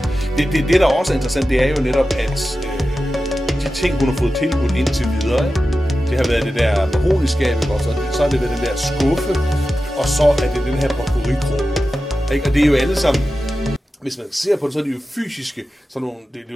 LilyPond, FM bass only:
\new Staff \with { instrumentName = "FM bass" } { \clef bass \time 4/4 \key d \major \tempo 4 = 87 fis,,4 r8 fis,,8 fis,,4. e,,8~ | e,,4. fis,,8 r8 cis,4. | d,4 r8 d,8 d,4. a,,8~ | a,,4. d,8 r8 a,,4. |
a,,4 r8 a,,8 a,,4. g,,8 | }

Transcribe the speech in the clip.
Ja. Det, det, det, der også er interessant, det er jo netop, at øh, de ting, hun har fået tilbudt indtil videre, ikke? det har været det der mahoniskab, ikke? Også, og det, så har det været den der skuffe, og så er det den her potpourri-krukke. Ikke? Og det er jo alle sammen, hvis man ser på det, så er det jo fysiske, sådan nogle, det, det er